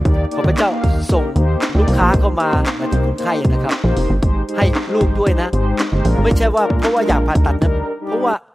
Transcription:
<<
  \new Staff \with { instrumentName = "Analog polysynth" } { \time 4/4 \key ees \major \tempo 4 = 115 <bes ees' g' d''>8 <bes ees' g' d''>8 r16 <bes ees' g' f''>8 r16 <bes ees' g' bes'>8 <bes ees' g' c''>8 r16 <bes ees' g' d''>16 <bes ees' g' c''>8~ | <bes ees' g' c''>16 r16 <bes ees' g' c''>8 r16 <bes ees' g' c''>8 r16 <bes ees' g' c''>8 <bes ees' g' c''>8 r16 <bes ees' g' c''>8 r16 | <aes ees' g' c''>8 <aes ees' g' c''>8 r16 <aes ees' g' c''>8 r16 <aes ees' g' c''>8 <aes ees' g' c''>8 r16 <aes ees' g' c''>16 <aes d' f' bes'>8~ | <aes d' f' bes'>16 r16 <aes d' f' bes'>8 r16 <aes d' f' bes'>8 r16 <g d' ees' bes'>8 <g d' ees' bes'>8 r16 <g d' ees' g'>8 r16 | }
  \new Staff \with { instrumentName = "Analog synth bass" } { \clef bass \time 4/4 \key ees \major ees,8 r16 ees16 r8 ees,8 r8 ees,8 r16 d,16 c,16 bes,,16 | c,8 r16 c16 r8 c,8 r8 c,8 r16 bes,,16 f,,16 g,,16 | aes,,8 r16 aes,16 r8 aes,,8 r8 aes,,8 r16 g,,16 bes,,16 aes,,16 | bes,,8 r16 bes,16 r8 bes,,8 ees,8 d,8 r4 | }
  \new DrumStaff \with { instrumentName = "Drums" } \drummode { \time 4/4 <hh bd>8 hh16 bd16 <hc hh sn>8 <hh bd>8 <hh bd>8 hh8 <hc hh sn>8 hho8 | <hh bd>8 hh16 bd16 <hc hh sn>8 hh8 hh8 <hh bd>8 <hc hh sn>8 hho8 | <hh bd>8 hh16 bd16 <hc hh sn>8 <hh bd>8 <hh bd>8 hh8 <hc hh sn>8 hho8 | <hh bd>8 hh16 bd16 <hc hh sn>16 hh16 hh8 <hh bd>8 <hh bd>8 r4 | }
>>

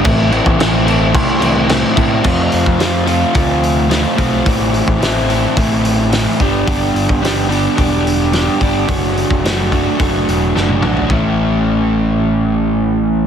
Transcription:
<<
  \new Staff \with { instrumentName = "Overdriven electric guitar" } { \time 4/4 \key a \minor \tempo 4 = 108 <a, e a c' e'>8 <a, e a c' e'>8 <a, e a c' e'>8 <a, e a c' e'>8 <a, e a c' e'>8 <a, e a c' e'>8 <a, e a c' e'>8 <a, e a c' e'>8 | <f a c' f'>4 <f a c' f'>8 <f a c' f'>8 <f a c' f'>4 <f a c' f'>8 <f a c' f'>8 | <a, e a c' e'>4 <a, e a c' e'>8 <a, e a c' e'>8 <a, e a c' e'>4 <a, e a c' e'>8 <g b d' g'>8 | <g b d' g'>4 <g b d' g'>8 <g b d' g'>8 <g b d' g'>4 <g b d' g'>8 <g b d' g'>8 |
<fis a d' fis'>4 <fis a d' fis'>8 <fis a d' fis'>8 <fis a d' fis'>4 <fis a d' fis'>8 <fis a d' fis'>8 | <a, e a cis' e'>1 | }
  \new Staff \with { instrumentName = "Picked electric bass" } { \clef bass \time 4/4 \key a \minor a,,8. a,,4~ a,,16 c,4. a,8 | f,8 f,16 f,4~ f,16 d,4. b,,8 | a,,8. a,,4~ a,,16 a,,4. g,,8 | g,,8 g,,16 g,,4~ g,,16 e,,4. g,,8 |
fis,,8. fis,,4~ fis,,16 fis,,8 e,,8 fis,,8 a,,8 | a,,1 | }
  \new DrumStaff \with { instrumentName = "Drums" } \drummode { \time 4/4 <cymc bd>8 cymc16 bd16 <cymc sn>8 cymc8 <cymc bd>8 cymc8 <cymc sn>8 <cymc bd>8 | <cymc bd>8 hho16 bd16 <hho sn>8 hho8 <hho bd>8 hho8 <hho sn>8 <hho bd>8 | <hho bd>8 hho16 bd16 <hho sn>8 hho8 <hho bd>8 hho8 <hho sn>8 <hho bd>8 | <hho bd>8 hho16 bd16 <hho sn>8 hho8 <hho bd>8 hho8 <hho sn>8 <hho bd>8 |
<hho bd>8 hho16 bd16 <hho sn>8 <hho bd>8 <hho bd>8 hho8 sn16 tommh16 toml16 tomfh16 | <bd tomfh>4 r4 r4 r4 | }
>>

